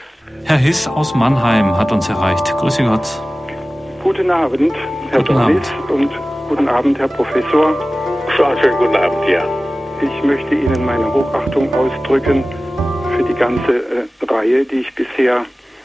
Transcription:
0.18 10.65 D2 soft
0.18 10.65 A2 soft
0.71 5.15 A3 medium
0.86 1.12 C4 medium
1.12 1.51 C4 medium
1.29 2.01 D4 medium
1.51 5.49 C4 medium
2.01 5.74 D4 medium
2.30 2.38 E4 medium
2.39 2.47 E4 soft
2.47 2.56 E4 soft
2.57 2.66 E4 soft
2.67 2.75 E4 soft
2.76 2.85 E4 soft
2.85 2.94 E4 soft
2.95 3.03 E4 soft
3.04 3.13 E4 medium
3.14 5.42 E4 soft
4.69 7.62 A4 medium
5.13 8.27 G4 medium
5.36 5.68 F4 medium
5.62 5.71 E4 medium
5.71 5.80 E4 soft
5.80 5.89 E4 soft
5.90 5.98 E4 soft
5.99 6.08 E4 medium
6.08 6.16 E4 soft
6.16 6.26 E4 soft
6.27 7.41 E4 soft
7.10 8.12 E5 medium
7.32 9.78 D5 medium
7.41 8.12 E4 medium
7.50 7.71 C5 medium
7.65 7.93 B4 medium
7.80 8.37 A4 medium
7.93 8.12 B4 medium
8.06 10.12 F4 medium
8.06 8.27 C5 medium
8.21 10.95 B4 medium
8.38 9.39 A4 medium
8.55 10.68 D4 medium
8.72 8.82 G4 medium
8.82 8.92 G4 medium
8.92 9.02 G4 medium
9.03 9.12 G4 medium
9.12 9.20 G4 medium
9.21 12.35 G4 medium
9.40 12.32 A4 medium
10.06 11.73 E4 medium
10.66 13.71 D2 medium
10.66 13.71 A2 medium
10.66 13.71 D4 medium
10.66 tabla tin medium
10.66 tabla ge medium
11.21 tabla te medium
11.34 tabla te medium
11.47 tabla ke medium
11.61 tabla te medium
11.73 12.31 E4 medium
11.73 tabla na medium
12.25 13.04 F4 medium
12.25 tabla tin medium
12.25 tabla ge medium
12.78 13.71 G4 medium
12.78 tabla tin medium
12.78 tabla ge medium
13.04 13.63 F4 medium
13.31 tabla te medium
13.44 tabla te medium
13.57 13.71 E4 medium
13.57 tabla ke medium

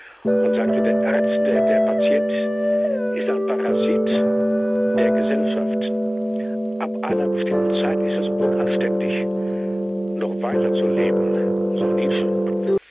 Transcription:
0.25 0.59 A3 medium
0.25 0.60 G4 medium
0.25 0.71 B4 loud
0.25 0.60 B4 medium
0.25 0.61 D5 medium
0.66 1.36 A3 medium
0.66 1.36 G4 medium
0.66 1.37 B4 medium
0.66 1.05 D5 medium
0.66 1.37 E5 medium
1.06 1.14 C#5 medium
1.13 1.54 D5 loud
1.52 2.86 A3 medium
1.52 2.87 G4 medium
1.52 2.87 B4 medium
1.52 2.88 D5 medium
1.52 1.99 E5 loud
1.98 2.86 D5 loud
2.84 3.26 B4 loud
3.27 3.72 G4 medium
3.68 4.02 A3 medium
3.68 4.03 G4 medium
3.68 4.12 A4 medium
3.68 4.03 B4 medium
3.68 4.04 D5 medium
4.11 4.80 A3 medium
4.11 4.80 G4 medium
4.11 6.65 B4 loud
4.11 4.81 B4 medium
4.11 4.81 D5 medium
4.95 6.29 A3 medium
4.95 6.30 G4 medium
4.95 6.30 B4 medium
4.95 6.31 E5 medium
7.09 7.44 G3 medium
7.09 7.45 F4 medium
7.09 7.45 A4 medium
7.09 7.46 C5 medium
7.51 8.21 G3 medium
7.51 8.22 F4 medium
7.51 8.22 A4 medium
7.51 8.22 D5 loud
8.40 9.73 G3 medium
8.40 9.74 F4 medium
8.40 9.74 A4 medium
8.40 9.75 C5 medium
10.52 10.87 G3 medium
10.52 10.88 F4 medium
10.52 10.88 A4 medium
10.52 10.89 C5 loud
10.97 11.65 G3 medium
10.97 11.66 F4 medium
10.97 11.66 A4 medium
10.97 11.67 B4 medium
11.80 12.78 G3 medium
11.80 12.78 F4 medium
11.80 12.78 A4 medium
11.80 12.78 C5 medium
12.67 12.78 G4 medium

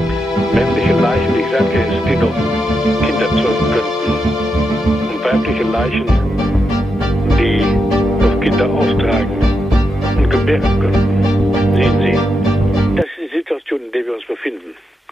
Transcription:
0.00 2.19 E3 medium
0.00 2.34 E4 soft
0.00 2.19 G4 medium
0.00 2.34 B4 medium
0.09 taiko soft
0.36 0.44 E2 medium
0.36 0.43 G3 medium
0.52 0.60 E1 soft
0.52 0.60 E2 soft
0.52 0.58 G3 soft
0.67 0.75 E2 soft
0.67 0.74 G3 soft
0.82 0.90 E1 medium
0.82 0.89 E2 medium
0.82 0.89 G3 medium
0.98 1.05 E2 soft
0.98 1.04 G3 soft
1.12 1.20 E1 medium
1.12 1.20 E2 medium
1.12 1.19 G3 soft
1.28 1.36 E2 soft
1.28 1.34 G3 soft
1.58 1.66 E2 medium
1.58 1.65 G3 medium
1.74 1.82 E1 soft
1.74 1.82 E2 soft
1.74 1.80 G3 soft
1.88 1.97 E2 soft
1.88 1.95 G3 soft
2.04 2.12 E1 soft
2.04 2.13 E2 medium
2.04 2.11 G3 soft
2.19 2.28 E2 soft
2.19 2.26 G3 soft
2.36 2.44 D2 medium
2.36 2.44 D2 soft
2.36 5.74 F3 soft
2.36 2.43 A3 medium
2.36 5.85 F4 soft
2.36 5.73 A4 soft
2.36 5.84 D5 soft
2.52 2.60 D2 soft
2.52 2.58 A3 soft
2.68 2.74 D2 soft
2.68 2.75 D2 soft
2.68 2.74 A3 soft
2.84 2.91 D2 medium
2.84 2.90 A3 medium
2.99 3.06 D2 soft
2.99 3.06 A3 soft
3.15 3.22 D2 soft
3.15 3.21 A3 soft
3.30 3.36 D2 medium
3.30 3.37 D2 soft
3.30 3.37 A3 soft
3.46 3.52 D2 soft
3.46 3.53 A3 soft
3.60 3.67 D2 medium
3.60 3.68 D2 soft
3.60 3.68 A3 medium
4.08 4.14 D2 medium
4.08 4.14 A3 soft
4.23 4.29 D2 soft
4.23 4.30 D2 soft
4.23 4.30 A3 soft
4.39 4.46 D2 soft
4.39 4.45 A3 soft
4.54 4.60 D2 medium
4.54 4.61 D2 medium
4.54 4.61 A3 medium
4.70 4.76 D2 soft
4.70 4.76 A3 soft
4.84 4.91 D2 medium
4.84 4.92 A3 soft
5.00 5.07 D2 soft
5.00 5.07 A3 soft
5.31 5.38 D2 soft
5.31 5.38 A3 soft
5.46 5.53 D2 soft
5.46 5.53 A3 soft
5.62 5.69 D2 soft
5.62 5.68 A3 soft
5.77 5.83 D2 soft
5.77 5.84 D2 soft
5.77 5.84 A3 soft
5.92 5.99 D2 soft
5.92 5.99 A3 soft
6.07 6.89 G1 soft
6.07 6.96 G2 medium
6.07 6.89 G2 medium
6.07 9.69 G2 medium
6.07 6.15 A#3 soft
6.07 9.69 A#3 medium
6.07 9.69 D4 medium
6.07 9.69 G4 medium
6.07 6.18 G4 soft
6.07 6.16 D5 soft
6.07 taiko medium
6.38 6.46 A#3 soft
6.38 6.47 G4 soft
6.38 6.47 D5 soft
6.55 taiko medium
6.70 6.78 A#3 soft
6.70 6.78 G4 soft
6.70 6.78 D5 soft
6.99 7.80 G1 soft
6.99 7.80 G2 soft
6.99 7.07 A#3 soft
6.99 7.09 G4 soft
6.99 7.09 D5 soft
6.99 taiko medium
7.30 7.38 A#3 soft
7.30 7.39 G4 soft
7.30 7.38 D5 soft
7.30 taiko medium
7.60 7.68 A#3 soft
7.60 7.70 G4 soft
7.60 7.68 D5 soft
7.75 taiko medium
7.90 8.71 G1 medium
7.90 8.71 G2 medium
7.90 7.98 A#3 soft
7.90 7.99 G4 soft
7.90 8.00 D5 soft
8.20 8.28 A#3 soft
8.20 8.31 G4 soft
8.20 8.28 D5 soft
8.20 taiko medium
8.51 8.59 A#3 soft
8.51 8.61 G4 soft
8.51 8.60 D5 soft
8.81 9.62 G1 soft
8.81 9.62 G2 medium
8.81 8.89 A#3 soft
8.81 8.90 G4 soft
8.81 8.89 D5 soft
8.97 taiko medium
9.11 9.19 A#3 soft
9.11 9.20 G4 soft
9.11 9.20 D5 soft
9.41 9.49 A#3 soft
9.41 9.52 G4 soft
9.41 9.50 D5 soft
9.41 taiko medium
9.71 10.53 G1 medium
9.71 13.02 G2 medium
9.71 10.53 G2 medium
9.71 9.79 A#3 soft
9.71 13.02 A#3 medium
9.71 13.02 D4 medium
9.71 13.02 G4 medium
9.71 9.81 G4 soft
9.71 9.80 D5 soft
9.71 taiko medium
10.02 10.10 A#3 soft
10.02 10.12 G4 soft
10.02 10.11 D5 soft
10.18 taiko medium
10.32 10.41 A#3 soft
10.32 10.42 G4 soft
10.32 10.40 D5 soft
10.63 11.44 G1 soft
10.63 11.44 G2 medium
10.63 10.71 A#3 soft
10.63 10.72 G4 soft
10.63 10.71 D5 soft
10.63 taiko medium
10.93 11.01 A#3 soft
10.93 11.02 G4 soft
10.93 11.01 D5 soft
10.93 taiko medium
11.23 11.32 A#3 soft
11.23 11.33 G4 soft
11.23 11.31 D5 soft
11.39 taiko medium
11.53 12.35 G1 medium
11.53 12.35 G2 medium
11.53 11.61 A#3 soft
11.53 11.63 G4 medium
11.53 11.61 D5 soft
11.83 11.92 A#3 soft
11.83 11.93 G4 soft
11.83 11.91 D5 soft
11.83 taiko medium
12.13 12.22 A#3 soft
12.13 12.24 G4 soft
12.13 12.21 D5 soft
12.44 13.02 G1 medium
12.44 13.02 G2 medium
12.44 12.53 A#3 soft
12.44 12.53 G4 soft
12.44 12.52 D5 soft
12.61 taiko medium
12.74 12.84 A#3 soft
12.74 12.84 G4 soft
12.74 12.82 D5 soft

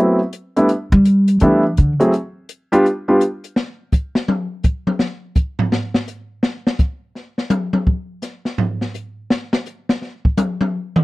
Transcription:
0.00 0.18 F#3 medium
0.00 0.18 A3 soft
0.00 0.19 B3 soft
0.00 0.19 C4 soft
0.00 0.19 E4 medium
0.33 closed hi-hat soft
0.56 0.68 G3 medium
0.56 0.68 A3 medium
0.56 0.68 B3 medium
0.56 0.68 D4 medium
0.56 0.68 E4 medium
0.56 closed hi-hat soft
0.69 closed hi-hat soft
0.92 1.38 G3 loud
1.05 closed hi-hat soft
1.28 closed hi-hat soft
1.40 1.75 E3 medium
1.40 1.62 G3 medium
1.40 1.62 A3 medium
1.40 1.62 B3 medium
1.40 1.62 D4 medium
1.40 1.62 E4 medium
1.40 closed hi-hat soft
1.77 1.92 D3 medium
1.77 closed hi-hat soft
2.00 2.11 F#3 medium
2.00 2.11 A3 soft
2.00 2.11 C4 medium
2.00 2.11 E4 soft
2.00 2.12 G#4 medium
2.00 closed hi-hat soft
2.14 closed hi-hat soft
2.49 closed hi-hat soft
2.72 2.83 G3 medium
2.72 2.83 B3 medium
2.72 2.84 D4 medium
2.72 2.84 F4 medium
2.72 2.84 G4 medium
2.72 closed hi-hat soft
2.86 closed hi-hat soft
3.08 3.19 G3 medium
3.08 3.19 B3 medium
3.08 3.19 D4 soft
3.08 3.20 F4 medium
3.08 3.20 G4 medium
3.21 closed hi-hat medium
3.44 closed hi-hat soft
3.56 snare medium
3.92 kick medium
3.92 hi-hat pedal medium
4.15 snare loud
4.28 high tom loud
4.63 kick medium
4.63 hi-hat pedal medium
4.87 high tom medium
4.99 snare medium
5.35 kick medium
5.35 hi-hat pedal medium
5.59 floor tom loud
5.72 snare medium
5.94 snare loud
6.07 hi-hat pedal medium
6.43 snare loud
6.67 snare loud
6.78 kick medium
6.78 hi-hat pedal medium
7.15 snare soft
7.38 snare medium
7.50 hi-hat pedal medium
7.50 high tom loud
7.73 high tom medium
7.87 kick medium
8.22 snare soft
8.22 hi-hat pedal medium
8.45 snare medium
8.58 floor tom medium
8.81 snare medium
8.94 hi-hat pedal medium
9.30 snare loud
9.53 snare loud
9.66 hi-hat pedal medium
9.89 snare loud
10.02 snare soft
10.25 kick medium
10.37 hi-hat pedal medium
10.37 high tom loud
10.61 high tom medium
10.96 mid tom loud

